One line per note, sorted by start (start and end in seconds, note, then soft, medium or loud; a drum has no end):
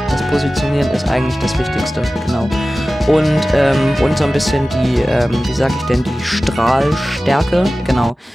0.00 1.04 F#5 medium
0.08 0.54 F#1 loud
0.08 0.29 C#4 medium
0.08 0.55 F#4 loud
0.08 0.18 A4 medium
0.08 1.06 A4 medium
0.08 kick medium
0.08 shekere medium
0.12 0.56 C#4 medium
0.20 snare medium
0.20 low agogo medium
0.32 0.42 E5 medium
0.32 high conga medium
0.32 shekere loud
0.45 0.55 C#4 medium
0.45 shekere soft
0.56 0.92 E1 medium
0.56 0.76 A3 medium
0.56 1.04 D#4 medium
0.56 0.67 A5 medium
0.56 kick medium
0.56 snare medium
0.56 low conga medium
0.56 low agogo medium
0.56 shekere medium
0.60 1.04 A3 medium
0.81 1.01 B3 medium
0.81 0.91 E5 medium
0.81 low conga medium
0.81 shekere loud
0.94 1.05 F#2 medium
0.94 1.04 F#5 medium
0.94 snare medium
0.94 high conga medium
0.94 shekere soft
1.06 1.40 C#2 loud
1.06 1.59 E4 medium
1.06 2.03 C#5 medium
1.06 3.00 G#5 medium
1.06 kick medium
1.06 snare medium
1.06 low agogo medium
1.06 shekere medium
1.10 1.58 C#4 medium
1.18 1.28 C#5 medium
1.30 shekere medium
1.42 1.68 G#1 medium
1.42 1.62 B3 medium
1.42 1.52 C#6 medium
1.42 snare medium
1.42 high conga medium
1.42 low agogo medium
1.42 shekere soft
1.53 1.81 F#4 medium
1.53 1.65 C#6 medium
1.53 kick medium
1.53 shekere medium
1.58 1.81 C#4 medium
1.67 2.01 D#2 medium
1.67 1.77 C#5 medium
1.78 1.87 B3 medium
1.78 1.99 C#4 medium
1.78 1.87 D#4 medium
1.78 1.89 C#6 medium
1.78 snare medium
1.78 low conga medium
1.78 low agogo medium
1.78 shekere loud
1.92 2.25 B3 medium
1.92 2.24 D#4 medium
1.92 shekere soft
2.03 2.49 E2 loud
2.03 2.23 B3 medium
2.03 2.14 B4 medium
2.03 3.98 B4 medium
2.03 kick medium
2.03 shekere medium
2.16 snare medium
2.16 low agogo medium
2.28 2.39 E5 medium
2.28 high conga medium
2.28 shekere medium
2.40 2.50 G#3 medium
2.40 shekere soft
2.50 2.87 C#2 medium
2.50 2.72 G#3 medium
2.50 2.86 E4 loud
2.50 kick medium
2.50 snare medium
2.50 low conga medium
2.50 low agogo medium
2.50 shekere medium
2.55 2.88 B3 medium
2.55 2.64 B5 medium
2.75 2.97 B3 medium
2.75 2.86 E5 medium
2.75 low conga medium
2.75 shekere medium
2.88 3.00 C2 medium
2.88 5.42 B3 medium
2.88 5.41 D#4 loud
2.88 2.98 G#5 medium
2.88 snare medium
2.88 high conga medium
2.88 shekere soft
3.00 3.35 B1 loud
3.00 3.97 D#5 medium
3.00 4.95 F#5 medium
3.00 kick medium
3.00 snare medium
3.00 low agogo medium
3.00 shekere medium
3.14 3.23 F#4 medium
3.25 shekere medium
3.36 3.64 F#2 medium
3.36 3.58 B3 medium
3.36 3.47 B5 medium
3.36 snare medium
3.36 high conga medium
3.36 low agogo medium
3.36 shekere soft
3.47 3.59 B5 medium
3.47 kick medium
3.47 shekere medium
3.61 3.96 B1 loud
3.61 3.71 B4 medium
3.73 3.94 C#4 medium
3.73 3.84 B5 medium
3.73 snare medium
3.73 low conga medium
3.73 low agogo medium
3.73 shekere medium
3.85 3.96 D#5 medium
3.85 shekere soft
3.96 4.45 F#1 loud
3.96 4.18 C#4 medium
3.96 4.08 A4 medium
3.96 4.94 C#5 medium
3.96 kick medium
3.96 shekere medium
4.00 4.96 A4 medium
4.11 snare medium
4.11 low agogo medium
4.21 4.32 E5 medium
4.21 high conga medium
4.21 shekere medium
4.34 4.44 A3 medium
4.34 shekere soft
4.45 4.82 E1 medium
4.45 4.66 A3 medium
4.45 4.57 A5 medium
4.45 kick medium
4.45 snare medium
4.45 low conga medium
4.45 low agogo medium
4.45 shekere medium
4.70 4.81 E5 medium
4.70 muted nylon-string guitar stroke medium
4.70 low conga medium
4.70 shekere medium
4.83 4.95 B1 medium
4.83 4.94 F#5 medium
4.83 snare medium
4.83 high conga medium
4.83 shekere soft
4.94 5.31 C#2 medium
4.94 5.44 C#5 medium
4.94 5.44 G#5 medium
4.94 kick medium
4.94 snare medium
4.94 low agogo medium
4.94 shekere medium
5.08 5.18 C#5 medium
5.20 low conga medium
5.20 shekere loud
5.33 5.44 C#2 medium
5.33 5.53 B3 medium
5.33 5.42 C#6 medium
5.33 snare medium
5.33 high conga medium
5.33 low agogo medium
5.33 shekere soft
5.44 5.57 B1 medium
5.44 5.94 B4 medium
5.44 5.94 D#5 medium
5.44 5.94 F#5 medium
5.44 5.54 B5 medium
5.44 kick medium
5.44 high conga medium
5.44 shekere medium
5.57 5.92 D#2 medium
5.57 5.68 B4 medium
5.57 high conga medium
5.68 5.88 C#4 medium
5.68 5.80 B5 medium
5.68 snare medium
5.68 low conga medium
5.68 low agogo medium
5.68 shekere loud
5.82 5.92 D#5 medium
5.82 shekere soft
5.93 6.29 E2 medium
5.93 6.13 B3 medium
5.93 6.92 G#4 medium
5.93 6.92 B4 medium
5.93 kick medium
5.93 shekere medium
5.97 6.93 E4 medium
6.06 snare medium
6.06 high conga medium
6.06 low agogo medium
6.18 high conga medium
6.18 shekere medium
6.31 6.77 E2 medium
6.31 6.41 G#3 medium
6.43 6.63 G#3 medium
6.43 kick medium
6.43 snare medium
6.43 low agogo medium
6.43 shekere medium
6.56 6.67 F#5 medium
6.67 6.87 B3 medium
6.67 6.80 E5 loud
6.67 low conga medium
6.67 shekere medium
6.80 6.92 C2 medium
6.80 6.92 D5 medium
6.80 snare medium
6.91 7.15 B1 loud
6.91 7.90 D#4 medium
6.91 8.10 F#4 medium
6.91 7.90 B4 medium
6.91 7.04 D#5 loud
6.91 kick medium
6.91 snare medium
6.91 high conga medium
6.91 low agogo medium
6.91 shekere medium
7.05 7.16 C#5 medium
7.17 7.29 F#2 medium
7.17 7.29 B4 medium
7.17 shekere medium
7.28 7.49 B3 medium
7.28 7.40 A4 medium
7.28 snare medium
7.28 high conga medium
7.28 low agogo medium
7.40 7.87 B1 medium
7.40 7.53 B4 loud
7.40 kick medium
7.40 shekere loud
7.54 7.66 D#4 medium
7.54 high conga medium
7.65 7.85 C#4 medium
7.65 7.78 F#4 medium
7.65 snare medium
7.65 low conga medium
7.65 low agogo medium
7.65 shekere medium
7.80 muted clean electric guitar stroke loud
7.89 8.10 F#1 loud
7.89 8.10 C#4 medium
7.89 8.10 E4 medium
7.89 8.02 A4 medium
7.89 8.10 A4 medium
7.89 kick medium
7.89 shekere loud
8.02 8.10 C#4 medium
8.02 snare medium
8.02 high conga medium
8.02 low agogo medium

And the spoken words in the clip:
Das Positionieren ist eigentlich das Wichtigste, genau. Und, ähm, und so ein bisschen die, ähm, wie sag ich denn, die Strahlstärke, genau.